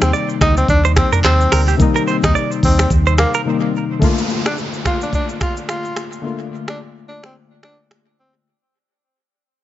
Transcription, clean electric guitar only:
0.13 0.28 D5 medium
0.85 0.91 C5 medium
1.13 1.19 A#4 medium
1.24 1.33 C5 medium
1.52 1.60 A#4 medium
1.68 1.74 G4 medium
1.96 2.02 A#4 medium
2.08 2.16 C5 medium
2.35 2.50 D5 medium
3.07 3.13 C5 medium
3.35 3.41 A#4 medium

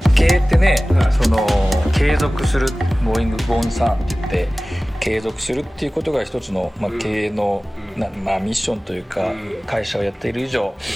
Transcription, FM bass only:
0.19 0.35 D2 loud
0.90 1.06 F2 medium
1.25 1.34 D2 medium
1.48 1.58 D2 medium
1.72 1.81 D2 medium
1.85 1.93 D2 loud
2.09 2.25 D2 loud
2.81 2.97 F2 medium
3.15 3.33 D2 medium
3.52 3.60 D2 medium
3.63 3.72 D1 medium
3.76 3.83 D2 medium
4.00 4.16 D2 loud
4.71 4.87 F2 medium
5.06 5.15 D2 medium
5.29 5.39 D2 medium
5.53 5.62 D2 medium
5.66 5.74 D2 loud
5.90 6.06 D2 loud
6.62 6.78 F2 medium
6.96 7.14 D2 medium
7.44 7.58 F2 medium
7.57 7.64 D1 medium

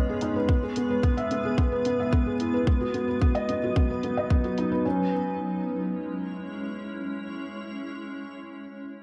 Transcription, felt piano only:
0.00 0.50 B3 medium
0.00 0.09 G#4 medium
0.00 0.36 B4 medium
0.00 0.50 D#5 medium
0.09 0.16 G#4 medium
0.22 0.35 D#4 medium
0.36 0.48 B4 medium
0.50 0.62 B3 medium
0.63 0.76 G#4 medium
0.77 0.89 B3 medium
0.90 0.98 B4 medium
1.03 1.16 B3 medium
1.17 1.30 E5 medium
1.31 1.39 B3 medium
1.45 1.57 G#4 medium
1.59 1.71 B3 medium
1.72 1.85 B4 medium
1.86 1.98 B3 medium
2.00 2.07 E5 medium
2.13 2.26 B3 medium
2.26 2.34 G#4 medium
2.40 2.53 E4 medium
2.54 2.66 B4 medium
2.67 2.80 B3 medium
2.81 2.93 F#4 medium
2.94 3.07 B3 medium
3.08 3.15 B4 medium
3.21 3.34 B3 medium
3.35 3.48 D#5 medium
3.50 3.57 B3 medium
3.63 3.76 F#4 medium
3.77 3.89 B3 medium
3.90 4.03 B4 medium
4.04 4.16 B3 medium
4.17 4.25 D#5 medium
4.31 4.44 B3 medium
4.45 4.52 F#4 medium
4.58 4.71 D#4 medium
4.72 4.84 B4 medium
4.85 5.11 C#4 medium

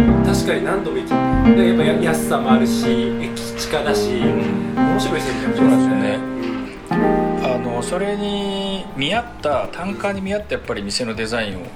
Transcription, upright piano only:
0.00 0.60 A#2 medium
0.08 1.41 E3 medium
0.08 1.42 G3 medium
0.08 1.42 A#3 medium
1.11 1.43 C3 medium
1.11 1.43 C4 medium
1.45 2.45 A#2 medium
1.45 1.80 A#3 medium
1.80 2.79 D#3 soft
1.80 2.79 G3 soft
1.80 2.79 G#3 soft
1.80 2.47 A#3 medium
2.48 2.81 A#2 medium
2.48 2.81 A#3 medium
2.83 3.83 A#2 medium
2.83 3.82 A#3 medium
3.86 4.19 G#2 medium
3.86 4.18 G#3 medium
4.22 4.75 A#2 medium
4.22 6.93 D#3 soft
4.22 6.93 G3 soft
4.22 6.93 G#3 soft
4.22 5.44 A#3 medium
4.77 5.43 C3 medium
4.77 5.48 C4 medium
5.46 5.59 A#2 soft
5.46 5.59 A#3 medium
5.58 6.59 C3 medium
5.58 6.58 C4 medium
6.91 10.21 F3 medium
6.91 10.25 G#3 medium
6.97 10.28 A#3 medium
6.97 10.30 D#4 medium
7.03 10.33 G4 medium

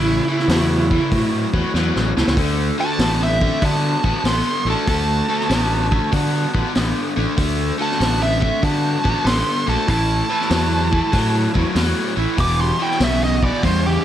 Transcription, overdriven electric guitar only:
0.00 0.24 A2 medium
0.00 0.24 E3 medium
0.28 0.47 A2 medium
0.28 0.47 E3 medium
0.49 0.86 A2 medium
0.49 0.87 F#3 medium
0.90 1.09 A2 medium
0.90 1.09 E3 medium
1.11 1.49 A2 medium
1.11 1.49 F#3 medium
1.53 1.72 A2 medium
1.53 1.72 F#3 medium
1.74 2.12 A2 medium
1.74 2.12 F#3 medium
2.17 2.35 A2 medium
2.17 2.35 E3 medium
2.38 2.75 D3 medium
2.38 2.75 A3 medium
2.78 2.97 D3 medium
2.78 2.97 A3 medium
3.00 3.37 D3 medium
3.00 3.37 B3 medium
3.41 3.60 D3 medium
3.41 3.60 A3 medium
3.62 3.99 D3 medium
3.62 4.00 B3 medium
4.04 4.22 D3 medium
4.04 4.22 B3 medium
4.25 4.62 D3 medium
4.25 4.62 B3 loud
4.66 4.85 D3 medium
4.66 4.85 A3 medium
4.87 5.25 D3 medium
4.87 5.25 A3 medium
5.29 5.47 D3 medium
5.29 5.47 A3 medium
5.50 5.87 D3 medium
5.50 5.87 B3 medium
5.91 6.10 D3 medium
5.91 6.10 A3 medium
6.11 6.49 D3 medium
6.11 6.49 B3 medium
6.54 6.72 D3 medium
6.54 6.72 B3 medium
6.75 7.12 D3 medium
6.75 7.12 B3 medium
7.16 7.35 D3 medium
7.16 7.35 A3 medium
7.37 7.75 D3 medium
7.37 7.75 A3 medium
7.78 7.97 D3 medium
7.78 7.97 A3 medium
7.99 8.37 D3 medium
7.99 8.37 B3 loud
8.40 8.60 D3 medium
8.40 8.60 A3 medium
8.62 9.00 D3 medium
8.62 9.00 B3 medium
9.04 9.23 D3 medium
9.04 9.23 B3 medium
9.24 9.62 D3 medium
9.24 9.62 B3 medium
9.66 9.85 D3 medium
9.66 9.86 A3 medium
9.87 10.25 A2 medium
9.87 10.25 E3 medium
10.30 10.48 A2 medium
10.30 10.48 E3 medium
10.50 10.87 A2 medium
10.50 10.88 F#3 medium
10.91 11.10 A2 medium
10.91 11.10 E3 medium
11.12 11.50 A2 medium
11.12 11.50 F#3 medium
11.54 11.73 A2 medium
11.54 11.73 F#3 medium
11.75 12.13 A2 medium
11.75 12.13 F#3 medium
12.16 12.35 A2 medium
12.16 12.36 E3 medium
12.37 12.75 E2 medium
12.37 12.75 B2 loud
12.79 12.98 E2 medium
12.79 12.98 B2 medium
13.00 13.38 E2 medium
13.00 13.38 C#3 loud
13.42 13.61 E2 medium
13.42 13.61 B2 medium
13.63 14.00 E2 medium
13.63 14.01 C#3 medium

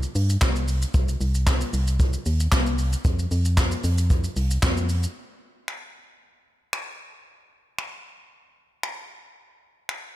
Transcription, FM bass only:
0.15 0.37 G2 loud
0.42 0.85 C2 loud
0.94 1.16 C2 loud
1.21 1.64 C2 loud
1.73 2.17 C2 loud
2.26 2.48 D#2 loud
2.52 2.96 C2 loud
3.05 3.27 F2 loud
3.31 3.75 F2 loud
3.84 4.27 F2 loud
4.36 4.58 C2 medium
4.63 5.06 F2 loud

